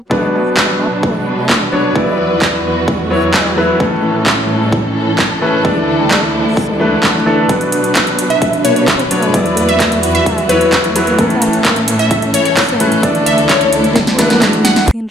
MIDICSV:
0, 0, Header, 1, 7, 480
1, 0, Start_track
1, 0, Key_signature, 3, "major"
1, 0, Tempo, 461538
1, 113, Time_signature, 4, 2, 24, 8
1, 15508, End_track
2, 0, Start_track
2, 0, Title_t, "Synth pluck"
2, 0, Program_c, 0, 84
2, 8634, Note_on_c, 0, 76, 87
2, 8770, Note_off_c, 0, 76, 0
2, 8992, Note_on_c, 0, 73, 88
2, 9070, Note_off_c, 0, 73, 0
2, 9113, Note_on_c, 0, 73, 69
2, 9190, Note_off_c, 0, 73, 0
2, 10073, Note_on_c, 0, 76, 85
2, 10210, Note_off_c, 0, 76, 0
2, 10553, Note_on_c, 0, 76, 87
2, 10690, Note_off_c, 0, 76, 0
2, 10912, Note_on_c, 0, 71, 90
2, 11393, Note_off_c, 0, 71, 0
2, 12473, Note_on_c, 0, 76, 86
2, 12610, Note_off_c, 0, 76, 0
2, 12833, Note_on_c, 0, 73, 86
2, 12910, Note_off_c, 0, 73, 0
2, 12952, Note_on_c, 0, 73, 70
2, 13030, Note_off_c, 0, 73, 0
2, 13793, Note_on_c, 0, 76, 88
2, 13930, Note_off_c, 0, 76, 0
2, 14032, Note_on_c, 0, 73, 84
2, 14110, Note_off_c, 0, 73, 0
2, 14152, Note_on_c, 0, 73, 75
2, 14229, Note_off_c, 0, 73, 0
2, 15232, Note_on_c, 0, 78, 86
2, 15473, Note_off_c, 0, 78, 0
2, 15508, End_track
3, 0, Start_track
3, 0, Title_t, "Supersaw synth"
3, 0, Program_c, 1, 81
3, 15472, Note_on_c, 1, 62, 70
3, 15473, Note_on_c, 1, 59, 75
3, 15473, Note_on_c, 1, 66, 80
3, 15508, Note_off_c, 1, 59, 0
3, 15508, Note_off_c, 1, 62, 0
3, 15508, Note_off_c, 1, 66, 0
3, 15508, End_track
4, 0, Start_track
4, 0, Title_t, "String section"
4, 0, Program_c, 2, 48
4, 114, Note_on_c, 2, 47, 74
4, 114, Note_on_c, 2, 71, 82
4, 115, Note_on_c, 2, 54, 68
4, 115, Note_on_c, 2, 62, 66
4, 2014, Note_off_c, 2, 47, 0
4, 2015, Note_off_c, 2, 54, 0
4, 2015, Note_off_c, 2, 62, 0
4, 2034, Note_on_c, 2, 40, 77
4, 2034, Note_on_c, 2, 52, 72
4, 2034, Note_on_c, 2, 66, 69
4, 3916, Note_off_c, 2, 71, 0
4, 3935, Note_off_c, 2, 40, 0
4, 3935, Note_off_c, 2, 66, 0
4, 3954, Note_on_c, 2, 45, 78
4, 3954, Note_on_c, 2, 61, 70
4, 3954, Note_on_c, 2, 69, 85
4, 5836, Note_off_c, 2, 52, 0
4, 5855, Note_off_c, 2, 45, 0
4, 5855, Note_off_c, 2, 61, 0
4, 5874, Note_on_c, 2, 64, 70
4, 5875, Note_on_c, 2, 38, 74
4, 5875, Note_on_c, 2, 50, 70
4, 7756, Note_off_c, 2, 69, 0
4, 7775, Note_off_c, 2, 38, 0
4, 7775, Note_off_c, 2, 50, 0
4, 7775, Note_off_c, 2, 64, 0
4, 7794, Note_on_c, 2, 47, 76
4, 7794, Note_on_c, 2, 62, 69
4, 7795, Note_on_c, 2, 54, 71
4, 7795, Note_on_c, 2, 71, 87
4, 9695, Note_off_c, 2, 47, 0
4, 9695, Note_off_c, 2, 54, 0
4, 9695, Note_off_c, 2, 62, 0
4, 9715, Note_on_c, 2, 40, 80
4, 9715, Note_on_c, 2, 52, 70
4, 9715, Note_on_c, 2, 66, 72
4, 11596, Note_off_c, 2, 71, 0
4, 11615, Note_off_c, 2, 40, 0
4, 11615, Note_off_c, 2, 66, 0
4, 11633, Note_on_c, 2, 61, 74
4, 11633, Note_on_c, 2, 69, 87
4, 11634, Note_on_c, 2, 45, 80
4, 13516, Note_off_c, 2, 52, 0
4, 13534, Note_off_c, 2, 45, 0
4, 13534, Note_off_c, 2, 61, 0
4, 13555, Note_on_c, 2, 38, 79
4, 13555, Note_on_c, 2, 50, 71
4, 13555, Note_on_c, 2, 64, 72
4, 15435, Note_off_c, 2, 69, 0
4, 15455, Note_off_c, 2, 38, 0
4, 15455, Note_off_c, 2, 50, 0
4, 15455, Note_off_c, 2, 64, 0
4, 15474, Note_on_c, 2, 71, 78
4, 15474, Note_on_c, 2, 74, 71
4, 15474, Note_on_c, 2, 78, 72
4, 15474, Note_on_c, 2, 86, 89
4, 15508, Note_off_c, 2, 71, 0
4, 15508, Note_off_c, 2, 74, 0
4, 15508, Note_off_c, 2, 78, 0
4, 15508, Note_off_c, 2, 86, 0
4, 15508, End_track
5, 0, Start_track
5, 0, Title_t, "Grand piano"
5, 0, Program_c, 3, 0
5, 101, Note_on_c, 3, 47, 64
5, 107, Note_on_c, 3, 54, 58
5, 113, Note_on_c, 3, 59, 62
5, 119, Note_on_c, 3, 62, 61
5, 126, Note_on_c, 3, 71, 73
5, 319, Control_c, 3, 64, 127
5, 1759, Note_off_c, 3, 47, 0
5, 1761, Note_off_c, 3, 54, 0
5, 1764, Note_off_c, 3, 59, 0
5, 1767, Note_off_c, 3, 62, 0
5, 1771, Note_off_c, 3, 71, 0
5, 1787, Note_on_c, 3, 54, 66
5, 1791, Note_on_c, 3, 59, 62
5, 1795, Note_on_c, 3, 62, 61
5, 1799, Note_on_c, 3, 73, 74
5, 2002, Note_off_c, 3, 54, 0
5, 2004, Note_off_c, 3, 59, 0
5, 2006, Note_off_c, 3, 62, 0
5, 2008, Note_off_c, 3, 73, 0
5, 2021, Note_on_c, 3, 54, 72
5, 2029, Note_on_c, 3, 59, 68
5, 2037, Note_on_c, 3, 64, 70
5, 2045, Note_on_c, 3, 74, 79
5, 2047, Control_c, 3, 64, 0
5, 2225, Control_c, 3, 64, 127
5, 3198, Note_off_c, 3, 54, 0
5, 3202, Note_off_c, 3, 59, 0
5, 3207, Note_off_c, 3, 64, 0
5, 3210, Note_off_c, 3, 74, 0
5, 3226, Note_on_c, 3, 54, 78
5, 3230, Note_on_c, 3, 59, 70
5, 3235, Note_on_c, 3, 64, 67
5, 3239, Note_on_c, 3, 73, 82
5, 3681, Note_off_c, 3, 54, 0
5, 3683, Note_off_c, 3, 59, 0
5, 3685, Note_off_c, 3, 64, 0
5, 3687, Note_off_c, 3, 73, 0
5, 3708, Note_on_c, 3, 54, 85
5, 3712, Note_on_c, 3, 59, 77
5, 3716, Note_on_c, 3, 64, 77
5, 3720, Note_on_c, 3, 71, 90
5, 3922, Note_off_c, 3, 54, 0
5, 3924, Note_off_c, 3, 59, 0
5, 3926, Note_off_c, 3, 64, 0
5, 3928, Note_off_c, 3, 71, 0
5, 3942, Note_on_c, 3, 45, 69
5, 3948, Note_on_c, 3, 52, 61
5, 3955, Note_on_c, 3, 57, 59
5, 3961, Note_on_c, 3, 61, 62
5, 3965, Control_c, 3, 64, 0
5, 3967, Note_on_c, 3, 69, 75
5, 4153, Control_c, 3, 64, 127
5, 5599, Note_off_c, 3, 45, 0
5, 5602, Note_off_c, 3, 52, 0
5, 5605, Note_off_c, 3, 57, 0
5, 5609, Note_off_c, 3, 61, 0
5, 5612, Note_off_c, 3, 69, 0
5, 5628, Note_on_c, 3, 52, 70
5, 5632, Note_on_c, 3, 57, 62
5, 5636, Note_on_c, 3, 61, 67
5, 5640, Note_on_c, 3, 71, 76
5, 5842, Note_off_c, 3, 52, 0
5, 5844, Note_off_c, 3, 57, 0
5, 5846, Note_off_c, 3, 61, 0
5, 5848, Note_off_c, 3, 71, 0
5, 5861, Note_on_c, 3, 52, 73
5, 5869, Note_on_c, 3, 57, 70
5, 5877, Note_on_c, 3, 62, 70
5, 5887, Control_c, 3, 64, 0
5, 5887, Note_on_c, 3, 74, 83
5, 6040, Control_c, 3, 64, 127
5, 7039, Note_off_c, 3, 52, 0
5, 7043, Note_off_c, 3, 57, 0
5, 7047, Note_off_c, 3, 62, 0
5, 7051, Note_off_c, 3, 74, 0
5, 7068, Note_on_c, 3, 52, 76
5, 7073, Note_on_c, 3, 57, 70
5, 7077, Note_on_c, 3, 62, 67
5, 7081, Note_on_c, 3, 71, 86
5, 7522, Note_off_c, 3, 52, 0
5, 7524, Note_off_c, 3, 57, 0
5, 7526, Note_off_c, 3, 62, 0
5, 7529, Note_off_c, 3, 71, 0
5, 7548, Note_on_c, 3, 52, 84
5, 7552, Note_on_c, 3, 57, 79
5, 7557, Note_on_c, 3, 62, 73
5, 7561, Note_on_c, 3, 69, 89
5, 7762, Note_off_c, 3, 52, 0
5, 7764, Note_off_c, 3, 57, 0
5, 7767, Note_off_c, 3, 62, 0
5, 7769, Note_off_c, 3, 69, 0
5, 7782, Note_on_c, 3, 47, 65
5, 7789, Note_on_c, 3, 54, 62
5, 7795, Note_on_c, 3, 59, 61
5, 7801, Note_on_c, 3, 62, 61
5, 7808, Control_c, 3, 64, 0
5, 7808, Note_on_c, 3, 71, 77
5, 7969, Control_c, 3, 64, 127
5, 9439, Note_off_c, 3, 47, 0
5, 9443, Note_off_c, 3, 54, 0
5, 9445, Note_off_c, 3, 59, 0
5, 9449, Note_off_c, 3, 62, 0
5, 9452, Note_off_c, 3, 71, 0
5, 9467, Note_on_c, 3, 54, 69
5, 9471, Note_on_c, 3, 59, 64
5, 9475, Note_on_c, 3, 62, 63
5, 9480, Note_on_c, 3, 73, 75
5, 9681, Note_off_c, 3, 54, 0
5, 9684, Note_off_c, 3, 59, 0
5, 9686, Note_off_c, 3, 62, 0
5, 9688, Note_off_c, 3, 73, 0
5, 9702, Note_on_c, 3, 54, 76
5, 9709, Note_on_c, 3, 59, 69
5, 9718, Note_on_c, 3, 64, 70
5, 9725, Control_c, 3, 64, 0
5, 9726, Note_on_c, 3, 74, 86
5, 9886, Control_c, 3, 64, 127
5, 10879, Note_off_c, 3, 54, 0
5, 10883, Note_off_c, 3, 59, 0
5, 10887, Note_off_c, 3, 64, 0
5, 10891, Note_off_c, 3, 74, 0
5, 10908, Note_on_c, 3, 54, 77
5, 10911, Note_on_c, 3, 59, 74
5, 10916, Note_on_c, 3, 64, 73
5, 10920, Note_on_c, 3, 73, 82
5, 11362, Note_off_c, 3, 54, 0
5, 11364, Note_off_c, 3, 59, 0
5, 11366, Note_off_c, 3, 64, 0
5, 11368, Note_off_c, 3, 73, 0
5, 11387, Note_on_c, 3, 54, 86
5, 11392, Note_on_c, 3, 59, 78
5, 11396, Note_on_c, 3, 64, 75
5, 11400, Note_on_c, 3, 71, 96
5, 11602, Note_off_c, 3, 54, 0
5, 11604, Note_off_c, 3, 59, 0
5, 11606, Note_off_c, 3, 64, 0
5, 11608, Note_off_c, 3, 71, 0
5, 11622, Note_on_c, 3, 45, 70
5, 11628, Note_on_c, 3, 52, 66
5, 11635, Note_on_c, 3, 57, 66
5, 11641, Note_on_c, 3, 61, 61
5, 11646, Control_c, 3, 64, 0
5, 11647, Note_on_c, 3, 69, 74
5, 11832, Control_c, 3, 64, 127
5, 13279, Note_off_c, 3, 45, 0
5, 13282, Note_off_c, 3, 52, 0
5, 13285, Note_off_c, 3, 57, 0
5, 13288, Note_off_c, 3, 61, 0
5, 13292, Note_off_c, 3, 69, 0
5, 13308, Note_on_c, 3, 52, 71
5, 13312, Note_on_c, 3, 57, 65
5, 13317, Note_on_c, 3, 61, 64
5, 13321, Note_on_c, 3, 71, 76
5, 13522, Note_off_c, 3, 52, 0
5, 13524, Note_off_c, 3, 57, 0
5, 13527, Note_off_c, 3, 61, 0
5, 13528, Note_off_c, 3, 71, 0
5, 13542, Note_on_c, 3, 52, 76
5, 13551, Note_on_c, 3, 57, 69
5, 13559, Note_on_c, 3, 62, 73
5, 13567, Control_c, 3, 64, 0
5, 13567, Note_on_c, 3, 74, 86
5, 13765, Control_c, 3, 64, 127
5, 14719, Note_off_c, 3, 52, 0
5, 14723, Note_off_c, 3, 57, 0
5, 14727, Note_off_c, 3, 62, 0
5, 14732, Note_off_c, 3, 74, 0
5, 14748, Note_on_c, 3, 52, 89
5, 14752, Note_on_c, 3, 57, 82
5, 14757, Note_on_c, 3, 62, 82
5, 14761, Note_on_c, 3, 71, 94
5, 14842, Note_off_c, 3, 52, 0
5, 14844, Note_off_c, 3, 57, 0
5, 14846, Note_off_c, 3, 62, 0
5, 14848, Note_off_c, 3, 71, 0
5, 14861, Note_on_c, 3, 52, 73
5, 14869, Note_on_c, 3, 57, 67
5, 14878, Note_on_c, 3, 62, 66
5, 14886, Note_on_c, 3, 66, 80
5, 15439, Note_off_c, 3, 52, 0
5, 15443, Note_off_c, 3, 57, 0
5, 15447, Note_off_c, 3, 62, 0
5, 15451, Note_off_c, 3, 66, 0
5, 15461, Note_on_c, 3, 47, 70
5, 15467, Note_on_c, 3, 54, 64
5, 15473, Note_on_c, 3, 59, 66
5, 15489, Control_c, 3, 64, 0
5, 15508, Note_off_c, 3, 47, 0
5, 15508, Note_off_c, 3, 54, 0
5, 15508, Note_off_c, 3, 59, 0
5, 15508, End_track
6, 0, Start_track
6, 0, Title_t, "Sub bass"
6, 0, Program_c, 4, 38
6, 15474, Note_on_c, 4, 35, 94
6, 15508, Note_off_c, 4, 35, 0
6, 15508, End_track
7, 0, Start_track
7, 0, Title_t, "Drums"
7, 113, Note_on_c, 9, 36, 103
7, 217, Note_off_c, 9, 36, 0
7, 594, Note_on_c, 9, 36, 97
7, 594, Note_on_c, 9, 39, 110
7, 698, Note_off_c, 9, 36, 0
7, 698, Note_off_c, 9, 39, 0
7, 1073, Note_on_c, 9, 36, 103
7, 1177, Note_off_c, 9, 36, 0
7, 1553, Note_on_c, 9, 36, 101
7, 1555, Note_on_c, 9, 39, 108
7, 1657, Note_off_c, 9, 36, 0
7, 1659, Note_off_c, 9, 39, 0
7, 2034, Note_on_c, 9, 36, 102
7, 2138, Note_off_c, 9, 36, 0
7, 2514, Note_on_c, 9, 36, 106
7, 2515, Note_on_c, 9, 39, 110
7, 2618, Note_off_c, 9, 36, 0
7, 2619, Note_off_c, 9, 39, 0
7, 2994, Note_on_c, 9, 36, 110
7, 3098, Note_off_c, 9, 36, 0
7, 3473, Note_on_c, 9, 36, 108
7, 3474, Note_on_c, 9, 39, 109
7, 3577, Note_off_c, 9, 36, 0
7, 3578, Note_off_c, 9, 39, 0
7, 3954, Note_on_c, 9, 36, 108
7, 4058, Note_off_c, 9, 36, 0
7, 4434, Note_on_c, 9, 36, 107
7, 4435, Note_on_c, 9, 39, 110
7, 4538, Note_off_c, 9, 36, 0
7, 4539, Note_off_c, 9, 39, 0
7, 4914, Note_on_c, 9, 36, 111
7, 5018, Note_off_c, 9, 36, 0
7, 5394, Note_on_c, 9, 36, 112
7, 5394, Note_on_c, 9, 39, 109
7, 5498, Note_off_c, 9, 36, 0
7, 5498, Note_off_c, 9, 39, 0
7, 5874, Note_on_c, 9, 36, 113
7, 5978, Note_off_c, 9, 36, 0
7, 6354, Note_on_c, 9, 36, 107
7, 6354, Note_on_c, 9, 39, 107
7, 6458, Note_off_c, 9, 36, 0
7, 6458, Note_off_c, 9, 39, 0
7, 6834, Note_on_c, 9, 36, 113
7, 6938, Note_off_c, 9, 36, 0
7, 7314, Note_on_c, 9, 36, 110
7, 7314, Note_on_c, 9, 39, 101
7, 7418, Note_off_c, 9, 36, 0
7, 7418, Note_off_c, 9, 39, 0
7, 7793, Note_on_c, 9, 42, 55
7, 7794, Note_on_c, 9, 36, 108
7, 7897, Note_off_c, 9, 42, 0
7, 7898, Note_off_c, 9, 36, 0
7, 7914, Note_on_c, 9, 42, 35
7, 8018, Note_off_c, 9, 42, 0
7, 8032, Note_on_c, 9, 42, 80
7, 8136, Note_off_c, 9, 42, 0
7, 8153, Note_on_c, 9, 42, 35
7, 8257, Note_off_c, 9, 42, 0
7, 8273, Note_on_c, 9, 39, 105
7, 8273, Note_on_c, 9, 42, 56
7, 8274, Note_on_c, 9, 36, 102
7, 8377, Note_off_c, 9, 39, 0
7, 8377, Note_off_c, 9, 42, 0
7, 8378, Note_off_c, 9, 36, 0
7, 8393, Note_on_c, 9, 42, 35
7, 8497, Note_off_c, 9, 42, 0
7, 8514, Note_on_c, 9, 42, 76
7, 8618, Note_off_c, 9, 42, 0
7, 8634, Note_on_c, 9, 42, 33
7, 8738, Note_off_c, 9, 42, 0
7, 8753, Note_on_c, 9, 42, 57
7, 8754, Note_on_c, 9, 36, 103
7, 8857, Note_off_c, 9, 42, 0
7, 8858, Note_off_c, 9, 36, 0
7, 8874, Note_on_c, 9, 42, 34
7, 8978, Note_off_c, 9, 42, 0
7, 8992, Note_on_c, 9, 42, 82
7, 9096, Note_off_c, 9, 42, 0
7, 9113, Note_on_c, 9, 42, 36
7, 9217, Note_off_c, 9, 42, 0
7, 9234, Note_on_c, 9, 36, 108
7, 9234, Note_on_c, 9, 39, 98
7, 9234, Note_on_c, 9, 42, 54
7, 9338, Note_off_c, 9, 36, 0
7, 9338, Note_off_c, 9, 39, 0
7, 9338, Note_off_c, 9, 42, 0
7, 9354, Note_on_c, 9, 42, 35
7, 9458, Note_off_c, 9, 42, 0
7, 9474, Note_on_c, 9, 42, 83
7, 9578, Note_off_c, 9, 42, 0
7, 9593, Note_on_c, 9, 42, 36
7, 9697, Note_off_c, 9, 42, 0
7, 9714, Note_on_c, 9, 36, 105
7, 9714, Note_on_c, 9, 42, 61
7, 9818, Note_off_c, 9, 36, 0
7, 9818, Note_off_c, 9, 42, 0
7, 9835, Note_on_c, 9, 42, 37
7, 9939, Note_off_c, 9, 42, 0
7, 9953, Note_on_c, 9, 42, 80
7, 10057, Note_off_c, 9, 42, 0
7, 10074, Note_on_c, 9, 42, 35
7, 10178, Note_off_c, 9, 42, 0
7, 10194, Note_on_c, 9, 36, 98
7, 10194, Note_on_c, 9, 42, 59
7, 10195, Note_on_c, 9, 39, 105
7, 10298, Note_off_c, 9, 36, 0
7, 10298, Note_off_c, 9, 42, 0
7, 10299, Note_off_c, 9, 39, 0
7, 10315, Note_on_c, 9, 42, 37
7, 10419, Note_off_c, 9, 42, 0
7, 10434, Note_on_c, 9, 42, 81
7, 10538, Note_off_c, 9, 42, 0
7, 10555, Note_on_c, 9, 42, 35
7, 10659, Note_off_c, 9, 42, 0
7, 10674, Note_on_c, 9, 36, 102
7, 10675, Note_on_c, 9, 42, 60
7, 10778, Note_off_c, 9, 36, 0
7, 10779, Note_off_c, 9, 42, 0
7, 10795, Note_on_c, 9, 42, 36
7, 10899, Note_off_c, 9, 42, 0
7, 10913, Note_on_c, 9, 42, 82
7, 11017, Note_off_c, 9, 42, 0
7, 11034, Note_on_c, 9, 42, 37
7, 11138, Note_off_c, 9, 42, 0
7, 11154, Note_on_c, 9, 36, 100
7, 11155, Note_on_c, 9, 39, 100
7, 11155, Note_on_c, 9, 42, 58
7, 11258, Note_off_c, 9, 36, 0
7, 11259, Note_off_c, 9, 39, 0
7, 11259, Note_off_c, 9, 42, 0
7, 11274, Note_on_c, 9, 42, 37
7, 11378, Note_off_c, 9, 42, 0
7, 11395, Note_on_c, 9, 42, 85
7, 11499, Note_off_c, 9, 42, 0
7, 11514, Note_on_c, 9, 42, 35
7, 11618, Note_off_c, 9, 42, 0
7, 11633, Note_on_c, 9, 42, 62
7, 11634, Note_on_c, 9, 36, 105
7, 11737, Note_off_c, 9, 42, 0
7, 11738, Note_off_c, 9, 36, 0
7, 11755, Note_on_c, 9, 42, 38
7, 11859, Note_off_c, 9, 42, 0
7, 11874, Note_on_c, 9, 42, 88
7, 11978, Note_off_c, 9, 42, 0
7, 11994, Note_on_c, 9, 42, 36
7, 12098, Note_off_c, 9, 42, 0
7, 12113, Note_on_c, 9, 42, 61
7, 12114, Note_on_c, 9, 36, 98
7, 12114, Note_on_c, 9, 39, 106
7, 12217, Note_off_c, 9, 42, 0
7, 12218, Note_off_c, 9, 36, 0
7, 12218, Note_off_c, 9, 39, 0
7, 12233, Note_on_c, 9, 42, 37
7, 12337, Note_off_c, 9, 42, 0
7, 12353, Note_on_c, 9, 42, 86
7, 12457, Note_off_c, 9, 42, 0
7, 12473, Note_on_c, 9, 42, 37
7, 12577, Note_off_c, 9, 42, 0
7, 12592, Note_on_c, 9, 42, 64
7, 12594, Note_on_c, 9, 36, 101
7, 12696, Note_off_c, 9, 42, 0
7, 12698, Note_off_c, 9, 36, 0
7, 12713, Note_on_c, 9, 42, 37
7, 12817, Note_off_c, 9, 42, 0
7, 12832, Note_on_c, 9, 42, 85
7, 12936, Note_off_c, 9, 42, 0
7, 12952, Note_on_c, 9, 42, 38
7, 13056, Note_off_c, 9, 42, 0
7, 13073, Note_on_c, 9, 39, 103
7, 13073, Note_on_c, 9, 42, 59
7, 13074, Note_on_c, 9, 36, 104
7, 13177, Note_off_c, 9, 39, 0
7, 13177, Note_off_c, 9, 42, 0
7, 13178, Note_off_c, 9, 36, 0
7, 13193, Note_on_c, 9, 42, 39
7, 13297, Note_off_c, 9, 42, 0
7, 13313, Note_on_c, 9, 42, 86
7, 13417, Note_off_c, 9, 42, 0
7, 13433, Note_on_c, 9, 42, 38
7, 13537, Note_off_c, 9, 42, 0
7, 13554, Note_on_c, 9, 36, 104
7, 13554, Note_on_c, 9, 42, 65
7, 13658, Note_off_c, 9, 36, 0
7, 13658, Note_off_c, 9, 42, 0
7, 13675, Note_on_c, 9, 42, 40
7, 13779, Note_off_c, 9, 42, 0
7, 13795, Note_on_c, 9, 42, 85
7, 13899, Note_off_c, 9, 42, 0
7, 13914, Note_on_c, 9, 42, 39
7, 14018, Note_off_c, 9, 42, 0
7, 14034, Note_on_c, 9, 36, 102
7, 14034, Note_on_c, 9, 39, 111
7, 14034, Note_on_c, 9, 42, 64
7, 14138, Note_off_c, 9, 36, 0
7, 14138, Note_off_c, 9, 39, 0
7, 14138, Note_off_c, 9, 42, 0
7, 14154, Note_on_c, 9, 42, 39
7, 14258, Note_off_c, 9, 42, 0
7, 14274, Note_on_c, 9, 42, 84
7, 14378, Note_off_c, 9, 42, 0
7, 14395, Note_on_c, 9, 42, 38
7, 14499, Note_off_c, 9, 42, 0
7, 14514, Note_on_c, 9, 36, 110
7, 14514, Note_on_c, 9, 38, 55
7, 14514, Note_on_c, 9, 42, 63
7, 14618, Note_off_c, 9, 36, 0
7, 14618, Note_off_c, 9, 38, 0
7, 14618, Note_off_c, 9, 42, 0
7, 14635, Note_on_c, 9, 38, 55
7, 14635, Note_on_c, 9, 42, 38
7, 14739, Note_off_c, 9, 38, 0
7, 14739, Note_off_c, 9, 42, 0
7, 14754, Note_on_c, 9, 38, 69
7, 14754, Note_on_c, 9, 42, 90
7, 14858, Note_off_c, 9, 38, 0
7, 14858, Note_off_c, 9, 42, 0
7, 14874, Note_on_c, 9, 38, 66
7, 14874, Note_on_c, 9, 42, 39
7, 14978, Note_off_c, 9, 38, 0
7, 14978, Note_off_c, 9, 42, 0
7, 14994, Note_on_c, 9, 36, 107
7, 14994, Note_on_c, 9, 38, 79
7, 14994, Note_on_c, 9, 42, 63
7, 14995, Note_on_c, 9, 39, 104
7, 15098, Note_off_c, 9, 36, 0
7, 15098, Note_off_c, 9, 38, 0
7, 15098, Note_off_c, 9, 42, 0
7, 15099, Note_off_c, 9, 39, 0
7, 15114, Note_on_c, 9, 42, 41
7, 15218, Note_off_c, 9, 42, 0
7, 15233, Note_on_c, 9, 38, 88
7, 15233, Note_on_c, 9, 42, 92
7, 15337, Note_off_c, 9, 38, 0
7, 15337, Note_off_c, 9, 42, 0
7, 15353, Note_on_c, 9, 38, 84
7, 15353, Note_on_c, 9, 42, 38
7, 15457, Note_off_c, 9, 38, 0
7, 15457, Note_off_c, 9, 42, 0
7, 15473, Note_on_c, 9, 39, 46
7, 15473, Note_on_c, 9, 42, 62
7, 15474, Note_on_c, 9, 36, 110
7, 15476, Note_on_c, 9, 82, 43
7, 15508, Note_off_c, 9, 36, 0
7, 15508, Note_off_c, 9, 39, 0
7, 15508, Note_off_c, 9, 42, 0
7, 15508, Note_off_c, 9, 82, 0
7, 15508, End_track
0, 0, End_of_file